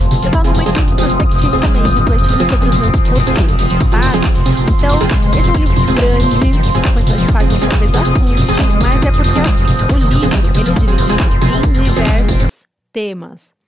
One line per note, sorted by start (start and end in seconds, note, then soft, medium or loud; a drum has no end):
0.00 0.08 F1 medium
0.00 0.06 F2 loud
0.00 9.88 F3 medium
0.00 9.88 C4 medium
0.00 0.14 C6 medium
0.00 closed hi-hat medium
0.00 tambourine soft
0.11 0.20 F1 loud
0.11 0.15 C3 medium
0.11 3.62 D#6 loud
0.11 mid tom medium
0.11 open hi-hat loud
0.11 tambourine medium
0.22 0.30 F1 medium
0.22 0.34 F3 medium
0.22 closed hi-hat medium
0.22 tambourine soft
0.33 0.39 F2 loud
0.33 kick loud
0.33 closed hi-hat medium
0.33 tambourine soft
0.44 0.52 F#1 medium
0.44 0.53 F3 medium
0.44 0.53 C4 medium
0.44 0.53 G#4 loud
0.44 closed hi-hat medium
0.44 tambourine soft
0.55 0.63 F1 loud
0.55 0.61 F#2 medium
0.55 open hi-hat loud
0.55 tambourine medium
0.66 0.74 F1 medium
0.66 0.75 F3 medium
0.66 0.69 G#3 medium
0.66 0.75 C4 medium
0.66 0.75 G#4 loud
0.66 closed hi-hat medium
0.66 tambourine soft
0.76 kick loud
0.76 clap loud
0.76 closed hi-hat medium
0.76 mid tom medium
0.76 tambourine soft
0.88 0.95 F1 medium
0.88 0.93 F2 loud
0.88 closed hi-hat medium
0.98 1.07 F1 loud
0.98 1.22 C3 medium
0.98 1.13 F3 medium
0.98 1.13 C4 medium
0.98 1.13 G#4 medium
0.98 open hi-hat loud
0.98 tambourine medium
1.09 1.17 F1 medium
1.09 closed hi-hat medium
1.09 tambourine soft
1.20 1.26 F2 loud
1.20 kick loud
1.20 closed hi-hat medium
1.20 tambourine soft
1.31 1.39 F1 medium
1.31 1.40 F2 medium
1.31 closed hi-hat medium
1.31 tambourine soft
1.42 1.50 F1 loud
1.42 1.48 F#2 medium
1.42 mid tom loud
1.42 open hi-hat loud
1.42 tambourine medium
1.53 1.61 F1 medium
1.53 1.56 D#2 medium
1.53 1.67 F3 loud
1.53 1.67 C4 medium
1.53 1.67 G#4 loud
1.53 closed hi-hat medium
1.53 tambourine soft
1.63 1.87 G#3 medium
1.63 kick loud
1.63 clap loud
1.63 closed hi-hat medium
1.63 tambourine soft
1.75 1.82 F1 medium
1.75 closed hi-hat medium
1.75 tambourine soft
1.85 1.93 F1 loud
1.85 1.89 F2 loud
1.85 kick medium
1.85 open hi-hat medium
1.85 tambourine medium
1.96 2.04 F1 medium
1.96 2.02 G#2 medium
1.96 closed hi-hat medium
1.96 tambourine soft
2.07 2.16 F2 medium
2.07 kick loud
2.07 closed hi-hat medium
2.07 mid tom loud
2.07 tambourine soft
2.18 2.26 F#1 medium
2.18 2.27 F2 loud
2.18 closed hi-hat medium
2.18 tambourine soft
2.29 2.37 D#1 loud
2.29 2.35 G#2 medium
2.29 open hi-hat loud
2.29 tambourine medium
2.40 2.48 F1 medium
2.40 2.49 F3 medium
2.40 2.52 F3 medium
2.40 2.49 C4 medium
2.40 2.49 G#4 loud
2.40 closed hi-hat medium
2.40 tambourine soft
2.50 2.63 F2 medium
2.50 kick loud
2.50 clap loud
2.50 closed hi-hat medium
2.50 tambourine soft
2.62 2.69 F1 medium
2.62 2.70 F3 medium
2.62 2.65 F3 medium
2.62 2.70 C4 medium
2.62 2.70 G#4 loud
2.62 closed hi-hat medium
2.62 tambourine soft
2.72 2.80 F1 loud
2.72 2.76 F3 medium
2.72 mid tom loud
2.72 open hi-hat loud
2.72 tambourine medium
2.83 2.91 F1 medium
2.83 2.89 F2 loud
2.83 closed hi-hat medium
2.83 tambourine soft
2.94 3.00 F2 loud
2.94 kick loud
2.94 closed hi-hat medium
2.94 ride medium
2.94 tambourine soft
3.05 3.13 F1 medium
3.05 3.14 D#3 medium
3.05 closed hi-hat medium
3.05 tambourine soft
3.15 3.24 F1 medium
3.15 3.22 F#2 medium
3.15 mid tom loud
3.15 open hi-hat loud
3.15 ride medium
3.15 tambourine medium
3.27 3.35 F1 medium
3.27 3.30 G#2 medium
3.27 3.41 F3 medium
3.27 3.41 C4 medium
3.27 3.41 G#4 medium
3.27 closed hi-hat medium
3.27 tambourine soft
3.37 3.41 F2 medium
3.37 kick loud
3.37 clap loud
3.37 closed hi-hat medium
3.37 ride medium
3.37 tambourine soft
3.48 3.56 F1 medium
3.48 3.54 F2 loud
3.48 closed hi-hat medium
3.48 tambourine soft
3.59 3.67 F1 loud
3.59 3.63 C3 medium
3.59 7.10 C6 loud
3.59 open hi-hat medium
3.59 ride medium
3.59 tambourine medium
3.70 3.78 F1 loud
3.70 3.82 F3 medium
3.70 closed hi-hat medium
3.70 tambourine soft
3.80 3.87 F2 loud
3.80 kick loud
3.80 closed hi-hat medium
3.80 mid tom medium
3.80 ride medium
3.80 tambourine soft
3.92 4.00 F#1 medium
3.92 4.01 F3 medium
3.92 4.01 C4 medium
3.92 4.01 G#4 medium
3.92 closed hi-hat medium
3.92 tambourine soft
4.02 4.11 F1 loud
4.02 4.09 F#2 medium
4.02 open hi-hat loud
4.02 ride medium
4.02 tambourine medium
4.14 4.21 F1 medium
4.14 4.22 F3 medium
4.14 4.17 G#3 medium
4.14 4.22 C4 medium
4.14 4.22 G#4 loud
4.14 closed hi-hat medium
4.14 tambourine soft
4.24 kick loud
4.24 clap loud
4.24 closed hi-hat medium
4.24 ride medium
4.24 tambourine soft
4.35 4.43 F1 medium
4.35 4.41 F2 loud
4.35 closed hi-hat medium
4.46 4.54 F1 loud
4.46 4.69 C3 medium
4.46 4.61 F3 medium
4.46 4.61 C4 medium
4.46 4.61 G#4 medium
4.46 mid tom loud
4.46 open hi-hat loud
4.46 ride medium
4.46 tambourine medium
4.57 4.65 F1 medium
4.57 closed hi-hat medium
4.57 tambourine soft
4.67 4.74 F2 loud
4.67 kick loud
4.67 closed hi-hat medium
4.67 ride medium
4.67 tambourine soft
4.79 4.87 F1 medium
4.79 4.88 F2 medium
4.79 closed hi-hat medium
4.79 tambourine soft
4.89 4.98 F1 loud
4.89 4.96 F#2 medium
4.89 open hi-hat loud
4.89 ride medium
4.89 tambourine medium
5.01 5.08 F1 medium
5.01 5.04 D#2 medium
5.01 5.15 F3 loud
5.01 5.15 C4 medium
5.01 5.15 G#4 loud
5.01 closed hi-hat medium
5.01 tambourine soft
5.11 5.34 G#3 loud
5.11 kick loud
5.11 clap loud
5.11 closed hi-hat medium
5.11 mid tom medium
5.11 ride medium
5.11 tambourine soft
5.22 5.30 F1 medium
5.22 closed hi-hat medium
5.22 tambourine soft
5.33 5.41 F1 loud
5.33 5.37 F2 loud
5.33 kick medium
5.33 open hi-hat medium
5.33 ride medium
5.33 tambourine medium
5.44 5.52 F1 medium
5.44 5.50 G#2 medium
5.44 closed hi-hat medium
5.44 tambourine soft
5.54 5.64 F2 medium
5.54 kick loud
5.54 closed hi-hat medium
5.54 ride medium
5.54 tambourine soft
5.66 5.74 F#1 medium
5.66 5.75 F2 loud
5.66 closed hi-hat medium
5.66 tambourine soft
5.76 5.85 F1 loud
5.76 5.86 F2 loud
5.76 mid tom loud
5.76 open hi-hat loud
5.76 ride medium
5.76 tambourine medium
5.88 5.95 F1 loud
5.88 5.91 D#2 medium
5.88 5.96 F3 medium
5.88 5.96 C4 medium
5.88 5.96 G#4 medium
5.88 closed hi-hat medium
5.88 tambourine soft
5.98 6.07 G#3 loud
5.98 kick loud
5.98 clap loud
5.98 closed hi-hat medium
5.98 ride medium
5.98 tambourine soft
6.09 6.17 F1 medium
6.09 6.18 F2 loud
6.09 closed hi-hat medium
6.20 6.28 F1 loud
6.20 6.24 F2 loud
6.20 open hi-hat medium
6.20 ride medium
6.20 tambourine medium
6.31 6.39 F1 medium
6.31 6.37 G#2 medium
6.31 closed hi-hat medium
6.31 tambourine soft
6.41 6.48 F2 loud
6.41 kick loud
6.41 closed hi-hat medium
6.41 mid tom medium
6.41 ride medium
6.41 tambourine soft
6.53 6.61 F1 medium
6.53 6.61 D#3 medium
6.53 closed hi-hat medium
6.53 tambourine soft
6.63 6.72 F1 loud
6.63 6.70 F#2 medium
6.63 open hi-hat loud
6.63 ride medium
6.63 tambourine medium
6.75 6.82 F1 medium
6.75 6.78 G#2 medium
6.75 6.89 F3 medium
6.75 6.89 C4 medium
6.75 6.89 G#4 medium
6.75 closed hi-hat medium
6.75 tambourine soft
6.85 6.89 F2 medium
6.85 kick loud
6.85 clap loud
6.85 closed hi-hat medium
6.85 ride medium
6.85 tambourine soft
6.96 7.04 F1 medium
6.96 7.02 F2 loud
6.96 closed hi-hat medium
6.96 tambourine soft
7.07 7.15 F1 loud
7.07 7.10 C3 medium
7.07 10.58 D#6 medium
7.07 mid tom medium
7.07 open hi-hat medium
7.07 ride medium
7.07 tambourine medium
7.18 7.26 F1 loud
7.18 7.30 F3 medium
7.18 closed hi-hat medium
7.18 tambourine soft
7.28 7.35 F2 loud
7.28 kick loud
7.28 closed hi-hat medium
7.28 ride medium
7.28 tambourine soft
7.40 7.47 F#1 medium
7.40 7.49 F3 medium
7.40 7.49 C4 medium
7.40 7.49 G#4 loud
7.40 closed hi-hat medium
7.40 tambourine soft
7.50 7.59 F1 loud
7.50 7.56 F#2 medium
7.50 open hi-hat loud
7.50 ride medium
7.50 tambourine medium
7.61 7.69 F1 medium
7.61 7.70 F3 medium
7.61 7.65 G#3 medium
7.61 7.70 C4 medium
7.61 7.70 G#4 loud
7.61 closed hi-hat medium
7.61 tambourine soft
7.72 kick loud
7.72 clap loud
7.72 closed hi-hat medium
7.72 mid tom medium
7.72 ride medium
7.72 tambourine soft
7.83 7.91 F1 medium
7.83 7.89 F2 loud
7.83 closed hi-hat medium
7.94 8.02 F1 loud
7.94 8.17 C3 medium
7.94 8.09 F3 medium
7.94 8.09 C4 medium
7.94 8.09 G#4 medium
7.94 open hi-hat medium
7.94 ride medium
7.94 tambourine medium
8.05 8.13 F1 medium
8.05 closed hi-hat medium
8.05 tambourine soft
8.15 8.22 F2 loud
8.15 kick loud
8.15 closed hi-hat medium
8.15 ride medium
8.15 tambourine soft
8.27 8.35 F1 medium
8.27 8.35 F2 medium
8.27 closed hi-hat medium
8.27 tambourine soft
8.37 8.46 F1 loud
8.37 8.43 F#2 medium
8.37 mid tom medium
8.37 open hi-hat loud
8.37 ride medium
8.37 tambourine medium
8.48 8.56 F1 medium
8.48 8.52 D#2 medium
8.48 8.63 F3 medium
8.48 8.63 C4 medium
8.48 8.63 G#4 loud
8.48 closed hi-hat medium
8.48 tambourine soft
8.59 8.82 G#3 loud
8.59 kick loud
8.59 clap loud
8.59 closed hi-hat medium
8.59 ride medium
8.59 tambourine soft
8.70 8.78 F1 medium
8.70 closed hi-hat medium
8.70 tambourine soft
8.80 8.89 F1 loud
8.80 8.84 F2 loud
8.80 kick medium
8.80 open hi-hat medium
8.80 ride medium
8.80 tambourine medium
8.92 9.00 F1 loud
8.92 8.98 G#2 medium
8.92 closed hi-hat medium
8.92 tambourine soft
9.02 9.12 F2 medium
9.02 kick loud
9.02 closed hi-hat medium
9.02 mid tom medium
9.02 ride medium
9.02 tambourine soft
9.14 9.22 F#1 medium
9.14 9.22 F2 loud
9.14 closed hi-hat medium
9.14 tambourine soft
9.24 9.33 F1 loud
9.24 9.33 F2 loud
9.24 open hi-hat loud
9.24 ride medium
9.24 tambourine medium
9.35 9.43 F1 medium
9.35 9.39 D#2 medium
9.35 9.44 F3 medium
9.35 9.44 C4 medium
9.35 9.44 G#4 medium
9.35 closed hi-hat medium
9.35 tambourine soft
9.46 9.55 G#3 loud
9.46 kick loud
9.46 clap loud
9.46 closed hi-hat medium
9.46 ride medium
9.46 tambourine soft
9.57 9.65 F1 medium
9.57 9.66 F2 loud
9.57 closed hi-hat medium
9.57 tambourine soft
9.67 9.76 F1 loud
9.67 9.71 F2 loud
9.67 mid tom medium
9.67 open hi-hat medium
9.67 ride medium
9.67 tambourine medium
9.79 9.87 F1 medium
9.79 9.85 G#2 medium
9.79 closed hi-hat medium
9.79 tambourine soft
9.89 9.96 F2 loud
9.89 12.49 F3 medium
9.89 12.49 C4 medium
9.89 kick loud
9.89 closed hi-hat medium
9.89 ride medium
9.89 tambourine soft
9.89 crash medium
10.01 10.08 F1 medium
10.01 10.09 D#3 medium
10.01 closed hi-hat medium
10.01 tambourine soft
10.11 10.20 F1 loud
10.11 10.17 F#2 medium
10.11 mid tom medium
10.11 open hi-hat loud
10.11 ride medium
10.11 tambourine medium
10.22 10.30 F1 medium
10.22 10.26 G#2 medium
10.22 10.37 F3 medium
10.22 10.37 C4 medium
10.22 10.37 G#4 medium
10.22 closed hi-hat medium
10.22 tambourine soft
10.33 10.37 F2 medium
10.33 kick loud
10.33 clap loud
10.33 closed hi-hat medium
10.33 ride medium
10.33 tambourine soft
10.44 10.52 F1 medium
10.44 10.50 F2 loud
10.44 closed hi-hat medium
10.44 tambourine soft
10.54 10.63 F1 loud
10.54 10.58 C3 medium
10.54 11.92 C6 medium
10.54 open hi-hat medium
10.54 ride medium
10.54 tambourine medium
10.66 10.74 F1 loud
10.66 10.78 F3 medium
10.66 closed hi-hat medium
10.66 tambourine soft
10.76 10.83 F2 loud
10.76 kick loud
10.76 closed hi-hat medium
10.76 mid tom medium
10.76 ride medium
10.76 tambourine soft
10.88 10.95 F#1 medium
10.88 10.96 F3 medium
10.88 10.96 C4 medium
10.88 10.96 G#4 loud
10.88 closed hi-hat medium
10.88 tambourine soft
10.98 11.07 F1 loud
10.98 11.04 F#2 medium
10.98 open hi-hat loud
10.98 ride medium
10.98 tambourine medium
11.09 11.17 F1 medium
11.09 11.18 F3 medium
11.09 11.13 G#3 medium
11.09 11.18 C4 medium
11.09 11.18 G#4 loud
11.09 closed hi-hat medium
11.09 tambourine soft
11.20 kick loud
11.20 clap loud
11.20 closed hi-hat medium
11.20 ride medium
11.20 tambourine soft
11.31 11.39 F1 medium
11.31 11.37 F2 loud
11.31 closed hi-hat medium
11.41 11.50 F1 loud
11.41 11.65 C3 medium
11.41 11.56 F3 medium
11.41 11.56 C4 medium
11.41 11.57 G#4 medium
11.41 mid tom medium
11.41 open hi-hat medium
11.41 ride medium
11.41 tambourine medium
11.53 11.61 F1 medium
11.53 closed hi-hat medium
11.53 tambourine soft
11.63 11.69 F2 loud
11.63 kick loud
11.63 closed hi-hat medium
11.63 ride medium
11.63 tambourine soft
11.75 11.82 F1 medium
11.75 11.83 F2 medium
11.75 12.49 A#5 medium
11.75 closed hi-hat medium
11.75 tambourine soft
11.85 11.93 F1 medium
11.85 11.91 F#2 medium
11.85 open hi-hat loud
11.85 ride medium
11.85 tambourine medium
11.96 12.04 F1 loud
11.96 12.00 D#2 medium
11.96 12.11 F3 loud
11.96 12.11 C4 medium
11.96 12.11 G#4 loud
11.96 closed hi-hat medium
11.96 tambourine soft
12.07 12.30 G#3 loud
12.07 kick loud
12.07 clap loud
12.07 closed hi-hat medium
12.07 mid tom medium
12.07 ride medium
12.07 tambourine soft
12.18 12.26 F1 medium
12.18 closed hi-hat medium
12.18 tambourine soft
12.28 12.37 F1 loud
12.28 12.32 F2 loud
12.28 kick medium
12.28 open hi-hat medium
12.28 ride medium
12.28 tambourine medium
12.40 12.48 F1 loud
12.40 12.46 G#2 medium
12.40 closed hi-hat medium
12.40 tambourine soft